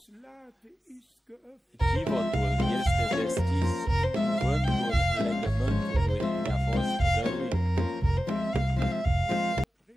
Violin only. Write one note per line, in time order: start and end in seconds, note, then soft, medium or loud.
1.80 1.97 A#4 loud
1.96 2.06 C5 medium
2.07 2.35 E5 medium
2.34 2.64 F5 medium
2.62 2.88 G5 medium
2.87 3.14 F5 loud
3.12 3.25 C#5 loud
3.26 3.40 C5 medium
3.38 3.88 A#4 medium
3.89 4.05 A#4 loud
4.03 4.17 C5 medium
4.16 4.39 E5 medium
4.38 4.65 F5 medium
4.64 4.91 G5 medium
4.92 5.18 F5 loud
5.16 5.33 E5 medium
5.31 5.47 F5 medium
5.45 5.97 C#5 medium
5.96 6.09 A#4 loud
6.10 6.23 C5 medium
6.22 6.51 E5 medium
6.50 6.78 F5 medium
6.76 7.01 G5 medium
7.02 7.25 F5 loud
7.25 7.41 C#5 medium
7.40 7.55 C5 medium
7.53 8.03 A#4 medium
8.04 8.19 A#4 medium
8.17 8.31 C5 medium
8.29 8.54 E5 medium
8.53 8.78 F5 medium
8.79 8.93 F5 medium
8.91 9.06 E5 medium
9.05 9.64 F5 loud